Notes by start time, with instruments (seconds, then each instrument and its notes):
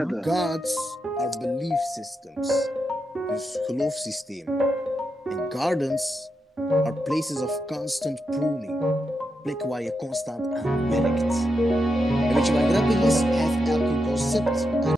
0.25 grand piano D#4
0.38 grand piano D#5, marimba D#5
0.64 marimba C5
0.77 marimba C6
1.04 grand piano G#4
1.17 marimba F5
1.44 marimba C5
1.71 marimba F5
2.36 grand piano C#4
2.49 grand piano C5, marimba C#5
2.76 marimba C5
2.89 marimba A#5
3.15 grand piano F#4
3.29 marimba D#5
3.55 marimba C5
3.80 marimba D#5
4.47 grand piano C#4
4.60 grand piano C5, marimba C#5
4.86 marimba C5
4.99 marimba A#5
5.26 grand piano F#4
5.38 marimba D#5
5.64 marimba C5
5.90 marimba D#5
6.57 grand piano C#4
6.70 bass clarinet D#3, grand piano C#5, marimba C#5
6.97 marimba C5
7.11 marimba C6
7.36 grand piano G#4
7.49 marimba D#5
7.76 marimba C5
8.01 marimba D#5
8.28 grand piano C#4
8.42 marimba D#5
8.68 grand piano C#4
8.80 bass clarinet D#3, grand piano C#5, marimba C#5
9.08 marimba C5
9.20 marimba C6
9.46 grand piano G#4
9.61 marimba D#5
9.86 marimba C5
10.12 marimba D#5
10.38 grand piano C#4
10.51 marimba D#5
10.64 cello D#2, bass clarinet C#3, violin section C#4 F#4, grand piano F#4
10.91 bass clarinet D#3, grand piano C#4, marimba C#5
11.04 grand piano C5
11.17 marimba C5
11.30 marimba A#5
11.58 marimba A#4
11.70 grand piano F#4, marimba D#5
11.96 marimba C5
12.10 bass clarinet C#3
12.22 marimba D#5
12.35 grand piano C5, marimba A#5
12.61 grand piano C#4, marimba D#5
12.75 bass clarinet C#3, grand piano F#4
13.01 bass clarinet D#3, grand piano C#4, marimba C#5
13.15 grand piano C5
13.28 marimba C5
13.41 marimba A#5
13.67 marimba A#4
13.80 grand piano F#4, marimba D#5
14.07 marimba C5
14.19 bass clarinet C#3
14.32 marimba D#5
14.46 grand piano C5, marimba A#5
14.73 grand piano C#4, marimba D#5
14.85 cello F2, bass clarinet D#3, violin section D#4 G#4, grand piano G#4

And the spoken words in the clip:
gods are belief systems. Dus geloofssystemen. En gardens are places of constant pruning. Plekken waar je constant aan werkt. En weet je wat grappig is? Hij heeft eigenlijk een concept uit